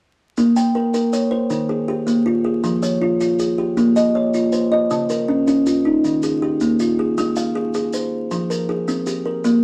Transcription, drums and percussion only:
0.37 maracas
0.56 maracas
0.94 maracas
1.13 maracas
1.50 maracas
2.07 maracas
2.64 maracas
2.83 maracas
3.21 maracas
3.39 maracas
3.77 maracas
3.96 maracas
4.34 maracas
4.52 maracas
4.91 maracas
5.10 maracas
5.47 maracas
5.66 maracas
6.05 maracas
6.23 maracas
6.61 maracas
6.79 maracas
7.18 maracas
7.36 maracas
7.74 maracas
7.93 maracas
8.31 maracas
8.51 maracas
8.88 maracas
9.07 maracas
9.45 maracas

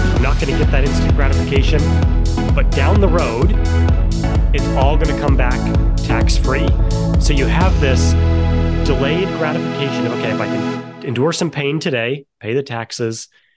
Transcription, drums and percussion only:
0.05 snare, closed hi-hat, cabasa
0.16 kick, crash
0.40 open hi-hat
0.63 kick
0.86 open hi-hat
1.09 kick
1.33 open hi-hat
1.56 kick
1.79 open hi-hat
2.02 kick
2.26 open hi-hat
2.49 kick
2.72 open hi-hat
2.95 kick
3.19 open hi-hat
3.42 kick
3.65 open hi-hat
3.88 kick
4.12 open hi-hat
4.35 kick
4.58 open hi-hat
4.82 kick
5.05 open hi-hat
5.28 kick
5.51 open hi-hat
5.75 kick
5.98 open hi-hat
6.21 kick
6.44 open hi-hat
6.68 kick
6.91 open hi-hat
7.14 kick
7.37 open hi-hat
7.61 kick, snare, crash

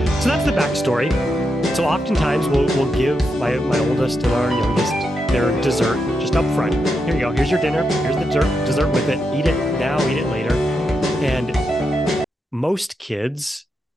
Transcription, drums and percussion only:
0.06 kick, crash
0.45 kick
0.59 snare, open hi-hat
1.11 kick, open hi-hat
1.63 snare, open hi-hat
2.15 kick, open hi-hat
2.54 kick
2.68 snare, open hi-hat
2.94 kick
3.19 kick, open hi-hat
3.72 snare, open hi-hat
4.24 kick, open hi-hat
4.63 kick
4.76 snare, open hi-hat
5.29 kick, open hi-hat
5.81 snare, open hi-hat
6.33 kick, open hi-hat
6.72 kick
6.85 snare, open hi-hat
7.11 kick
7.37 kick, open hi-hat
7.89 snare, open hi-hat
8.41 kick, open hi-hat
8.81 kick
8.94 snare, open hi-hat
9.46 kick, open hi-hat
9.98 snare, open hi-hat
10.50 kick, open hi-hat
10.89 kick
11.02 snare, open hi-hat
11.28 kick
11.54 kick, open hi-hat
12.06 snare, open hi-hat

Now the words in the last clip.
so that's the backstory. So oftentimes we'll we'll give my my oldest and our youngest their dessert just up front here you go. Here's your dinner. Here's the dessert, dessert with it. Eat it now, eat it later. And most kids